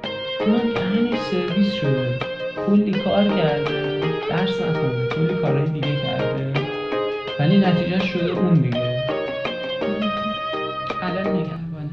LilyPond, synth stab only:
\new Staff \with { instrumentName = "Synth stab" } { \time 4/4 \key aes \major \tempo 4 = 83 r8 <ees' aes' c'' ees''>16 r8. <ees' aes' c'' ees''>16 r8. <ees' aes' c'' ees''>16 r8 <c'' ees''>16 <ees' aes' c'' ees''>16 r16 | r8 <ees' g' bes' ees''>16 r8. <ees' g' bes' ees''>16 r8. <ees' g' bes' ees''>16 r8 <bes' ees''>16 <ees' g' bes' ees''>16 r16 | r8 <ees' aes' c'' ees''>16 r8. <ees' aes' c'' ees''>16 r8. <ees' aes' c'' ees''>16 r8 <c'' ees''>16 <ees' aes' c'' ees''>16 r16 | r8 <ees' g' bes' ees''>16 r8. <ees' g' bes' ees''>16 r8. <ees' g' bes' ees''>16 r8 <bes' ees''>16 <ees' g' bes' ees''>16 r16 | }